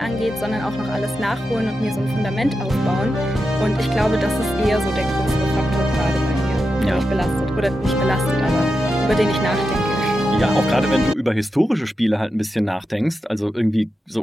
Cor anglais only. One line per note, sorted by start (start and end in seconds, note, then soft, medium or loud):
2.70 3.15 C4 medium
3.14 3.38 D4 medium
3.36 3.79 D#4 medium
3.77 3.97 F4 medium
3.98 4.43 D#4 medium
4.42 4.65 F4 medium
4.63 5.28 G4 medium
5.28 5.71 D#4 medium
5.71 6.34 D#4 medium
6.35 6.45 A#3 medium
6.57 7.61 C4 medium
7.83 8.23 C4 medium
8.27 8.46 D4 medium
8.47 8.89 D#4 medium
8.90 9.09 F4 medium
9.09 9.51 D#4 medium
9.52 9.77 G4 medium
9.75 10.40 G#4 medium
10.39 10.81 D#4 medium
10.82 11.14 D#4 medium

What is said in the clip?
angeht, sondern auch noch alles nachholen und mir so ein Fundament aufbauen. Und ich glaube, das ist eher so der größere Faktor gerade bei mir, der ja. mich belastet. Oder nicht belastet, aber über den ich nachdenke. Ja, auch gerade wenn du über historische Spiele halt ein bisschen nachdenkst, also irgendwie so